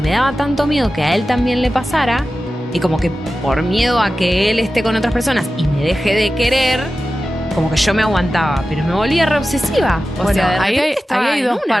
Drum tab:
CC |x---x---x---x---|x---x---x---x---|x---x---x---x---|x---x---x---x---|
SD |--------o-------|--------oo------|--------o-------|--------o-------|
BD |o-----o---o-o---|o-----o---o-o---|o-----o---o-o---|o---------o--o--|

CC |x---x---x---x---|
SD |--------o--o----|
BD |o---------o--o--|